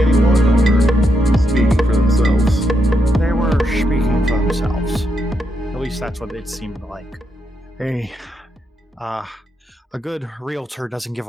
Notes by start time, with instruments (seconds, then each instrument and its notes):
Already playing: sub bass A#1, ambient pad G#3 A#3 C#4, synth texture D#4
0.13 shaker
0.35 shaker
0.58 shaker
0.66 claves
0.81 shaker
0.89 cross-stick
1.03 kick, shaker
1.26 shaker
1.34 kick
1.48 shaker
1.57 claves
1.71 kick, shaker
1.79 cross-stick
1.94 shaker
2.17 shaker
2.25 claves
2.39 shaker
2.47 kick
2.62 shaker
2.70 cross-stick
2.84 shaker
2.92 cross-stick
3.07 shaker
3.15 sub bass F1, ambient pad F3 D#4 G#4, kick
3.52 kick
3.60 cross-stick
4.28 claves
4.50 cross-stick
4.64 kick
4.95 kick
5.18 claves
5.32 kick
5.40 cross-stick
5.85 claves
6.08 kick
6.30 cross-stick
6.53 cross-stick
6.76 kick
7.12 kick
7.21 cross-stick
7.88 claves
8.11 cross-stick
8.25 kick
8.56 kick
8.78 claves
8.93 kick
9.01 cross-stick
9.46 claves
9.69 kick
9.91 cross-stick
10.06 kick
10.14 cross-stick